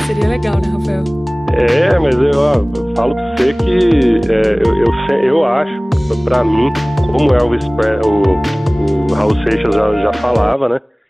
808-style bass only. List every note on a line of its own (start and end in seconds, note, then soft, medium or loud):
0.00 0.17 D2 loud
0.21 0.52 D2 loud
0.53 1.44 D2 loud
1.48 1.71 D2 loud
1.69 1.89 A2 loud
1.90 2.51 D2 loud
2.54 3.29 A#1 loud
3.28 3.58 D2 loud
3.59 3.90 A#1 loud
3.91 4.22 A#1 loud
4.23 4.45 G1 loud
4.44 4.64 A#1 loud
4.65 4.85 G1 loud
4.86 5.06 G1 loud
5.92 6.94 D2 loud
6.97 7.28 D2 loud
7.29 8.20 D2 loud
8.24 8.47 D2 loud
8.45 8.65 A2 loud
8.66 9.27 D2 loud
9.30 10.05 A#1 loud
10.04 10.34 D2 loud
10.35 10.53 A#1 loud